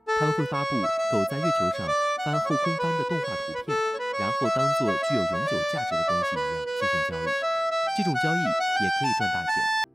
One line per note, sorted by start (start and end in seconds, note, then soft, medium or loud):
0.08 0.39 A4 loud
0.39 0.51 B4 medium
0.53 0.84 C#5 loud
0.84 0.97 E5 loud
0.98 1.26 E5 loud
1.29 1.43 C#5 medium
1.43 1.71 E5 loud
1.74 1.87 C#5 medium
1.88 2.16 D5 loud
2.18 2.33 F#5 medium
2.33 2.45 E5 loud
2.45 2.49 C#5 medium
2.50 2.64 D5 loud
2.64 2.78 C#5 loud
2.79 3.08 B4 loud
3.09 3.23 B4 medium
3.23 3.54 C#5 loud
3.55 3.60 B4 medium
3.69 3.96 A4 loud
3.94 3.98 C#5 medium
3.99 4.11 B4 medium
4.13 4.44 C#5 loud
4.44 4.57 E5 loud
4.58 4.89 E5 loud
4.88 5.02 C#5 loud
5.02 5.33 E5 loud
5.33 5.47 C#5 medium
5.46 5.77 D5 loud
5.77 5.90 F#5 medium
5.91 6.08 E5 loud
6.08 6.22 D5 loud
6.22 6.34 C#5 loud
6.36 6.64 B4 loud
6.66 6.80 B4 loud
6.81 7.09 C#5 loud
7.12 7.25 B4 medium
7.26 7.42 C#5 loud
7.43 7.69 E5 medium
7.71 7.87 E5 loud
7.87 8.12 G5 loud
8.15 8.45 F#5 loud
8.45 8.59 E5 loud
8.60 8.76 F#5 loud
8.76 9.04 G5 loud
9.04 9.18 A5 loud
9.20 9.48 F#5 loud
9.48 9.84 A5 loud